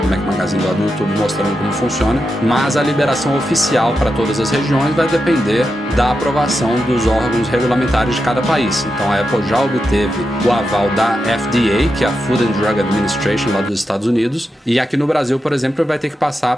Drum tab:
HH |xxxxxxx|xxxxxxx|xxxxxxx|xxxxxxx|
SD |--o----|--o----|-ooo-oo|--o----|
BD |o------|o------|o------|o---o--|

HH |xxxxxxx|xxxxxxx|xxxxxxx|
SD |--o----|--o----|--o----|
BD |o------|o------|o------|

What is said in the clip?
do Mac Magazine lá do YouTube mostrando como funciona, mas a liberação oficial para todas as regiões vai depender da aprovação dos órgãos regulamentares de cada país. Então a Apple já obteve o aval da FDA, que é a Food and Drug Administration lá dos Estados Unidos, e aqui no Brasil, por exemplo, vai ter que passar